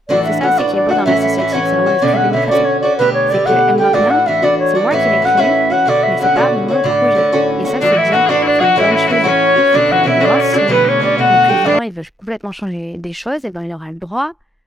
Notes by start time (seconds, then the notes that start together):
0.09 A2 E3 D4 F#4 D5
0.25 E5
0.41 A2 E3 D4 F#4 F#5
0.58 A2 E3 D4 F#4 D5
0.75 D5
0.89 E3 D4 F#4 F#5
1.04 A2 E3 C#4 F#4 E5
1.22 E5
1.37 A2 E3 C#4 F#4 E5
1.52 A2 E3 C#4 F#4 C#5
1.86 E3 C#4 F#4
2.01 B2 D3 C#4 F#4 D5
2.14 E5 F#5
2.32 B2 D3 C#4 E5
2.36 F#4
2.48 F#4 D5
2.52 B2 D3 C#4
2.65 C#5
2.81 F#4 D5
2.85 D3 C#4
2.98 B2 D3 A3 G4 B4
3.13 C#5
3.30 B2 D3 A3 G4 D5
3.46 B2 D3 A3 G4 F#5
3.78 D3 A3 G4 G5
3.93 A2 E3 D4 F#4 D5
4.10 F#5
4.26 A2 E3 D4 F#4 E5
4.42 A2 E3 D4 F#4 D5
4.59 C#5
4.75 E3 D4 F#4 D5
4.91 A2 E3 C#4 F#4 E5
5.22 A2 E3 C#4 F#4 F#5
5.37 A2 E3 C#4 F#4 E5
5.70 E3 C#4 F#4 F#5
5.86 B2 D3 C#4 F#4 D5
6.03 E5
6.19 B2 D3 C#4 F#4 F#5
6.36 B2 D3 C#4 F#4 D5
6.68 D3 C#4 F#4 C#5
6.84 A2 D3 F#4 D5
7.15 A2 D3 C#4 F#4
7.32 A2 D3 C#4 F#4
7.65 D3 C#4 F#4
7.81 A2 E3 D4 F#4 D5
7.92 E4 F#4
7.98 E5
8.12 A2 E3 D4 F#4 F#5
8.26 D4 F#4 G#4 D5
8.30 A2 E3 D4
8.42 E4 D5
8.47 D4
8.59 E3 D4 F#4 G#4 F#5
8.64 F#4
8.76 A2 E3 C#4 E4 F#4 E5
8.91 E4 F#4 E5
9.07 A2 E3 C#4 F#4 E5
9.12 E4
9.24 A2 E3 C#4 F#4 C#5
9.56 E3 C#4 F#4
9.73 B2 D3 C#4 D4 F#4 D5
9.92 F#4 F#5
10.04 B2 D3 C#4 E4 F#4
10.08 E5
10.20 B2 D3 C#4 D4 F#4
10.25 D5
10.35 E4
10.39 C#4 C#5
10.53 D3 C#4 D4 E4 F#4 D5
10.68 B2 D3 A3 G4 B4
10.72 B3
10.84 C#4 D#4
10.89 C#5
11.00 B2 D3 A3 G4
11.04 D5
11.18 B2 D3 A3 F#4 F#5
11.48 D3 A3 G4 G5
11.64 A2 E3 D4 F#4 D5